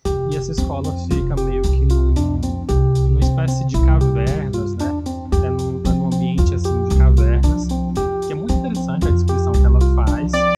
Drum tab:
HH |xxxxxxxxxx|xxxxxxxxxx|xxxxxxxxxx|xxxxxxxxxx|